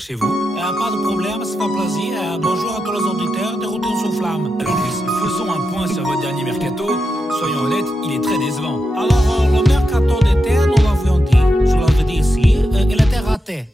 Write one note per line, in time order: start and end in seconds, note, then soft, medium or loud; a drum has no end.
0.21 2.40 G#3 medium
0.21 2.40 C#4 medium
0.21 2.40 F#4 medium
0.21 0.43 C#6 medium
0.63 0.74 D#6 medium
0.77 0.99 C#6 medium
1.05 1.16 C#6 medium
1.60 1.99 B5 medium
2.43 4.62 G#3 medium
2.43 4.62 A#3 medium
2.43 4.62 F#4 medium
2.43 2.66 C#6 medium
2.85 2.96 D#6 medium
2.99 3.21 C#6 medium
3.27 3.38 C#6 medium
3.83 4.05 A#5 medium
4.66 6.84 F#3 medium
4.66 6.84 D#4 medium
4.66 6.84 F4 medium
4.66 4.88 C#6 medium
5.08 5.19 D#6 medium
5.22 5.44 C#6 medium
5.49 5.60 C#6 medium
6.05 6.44 A#5 medium
6.88 9.06 B3 medium
6.88 9.06 D#4 medium
6.88 9.06 G#4 medium
6.88 7.10 C#6 medium
7.30 7.41 D#6 medium
7.44 7.66 C#6 medium
7.71 7.82 C#6 medium
8.27 8.49 B5 medium
8.83 9.97 F#4 medium
9.10 9.30 C#2 loud
9.10 11.29 C#4 medium
9.10 11.29 F#4 medium
9.10 11.29 G#4 medium
9.10 kick loud
9.10 crash medium
9.38 9.58 C#2 loud
9.66 9.85 C#2 loud
9.66 kick loud
9.66 snare loud
9.94 10.13 C#2 medium
9.94 10.51 A#4 loud
10.21 10.41 C#2 loud
10.21 kick loud
10.49 10.69 D#2 medium
10.49 11.01 G#4 medium
10.77 10.96 C#2 medium
10.77 kick loud
10.77 snare loud
11.05 11.24 C#2 loud
11.32 11.52 F#1 loud
11.32 13.34 A#3 medium
11.32 13.34 F#4 medium
11.32 12.12 F#4 loud
11.32 13.34 G#4 medium
11.32 kick loud
11.60 11.80 F#1 loud
11.88 12.07 F#1 loud
11.88 kick loud
11.88 snare loud
12.16 12.35 F#1 loud
12.44 12.63 F#1 loud
12.44 kick loud
12.71 12.91 G#1 medium
12.99 13.18 F#1 loud
12.99 kick loud
12.99 snare loud
13.27 13.34 F#1 loud
13.27 13.34 F#4 loud